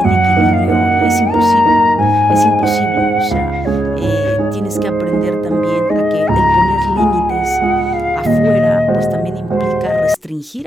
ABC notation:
X:1
M:3/4
L:1/16
Q:1/4=92
K:Db
V:1 name="Flute"
g3 f g4 b4 | a4 g4 f2 d2 | d3 z c4 c2 e2 | b4 a2 g4 f2 |
e6 z2 c2 e2 |]
V:2 name="Grand piano"
G,,2 [B,EB]2 [B,EB]2 [B,EB]2 [B,EB]2 [B,EB]2 | A,,2 [A,Ec]2 [A,Ec]2 [A,Ec]2 D,,2 [A,DA]2 | A,,2 [A,EA]2 [A,EA]2 [A,EA]2 [A,EA]2 [A,EA]2 | [D,,,D,,]4 [A,FA]4 [A,FA]4 |
[E,,,E,,]4 [A,Gc]4 [A,Gc]4 |]